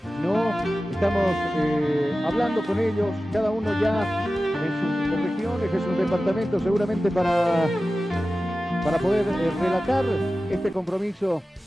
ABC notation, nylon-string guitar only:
X:1
M:6/8
L:1/8
Q:3/8=67
K:Bb
V:1 name="Nylon-string guitar"
B,, [F,B,D] [F,B,D] F,, [F,B,D] [F,B,D] | C, [G,CE] [G,CE] G,, [G,CE] [G,CE] | G,, [G,B,D] [G,B,D] D, [G,B,D] [G,B,D] | F,, [F,A,C] [F,A,C] C, [F,A,C] [F,A,C] |
B,, [F,B,D] [F,B,D] F,, [F,B,D] [F,B,D] | C, [G,CE] [G,CE] G,, [G,CE] [G,CE] |]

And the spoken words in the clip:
¿no? Estamos eh, hablando con ellos, cada uno ya en sus regiones, en sus departamentos, seguramente para, para poder eh, relatar este compromiso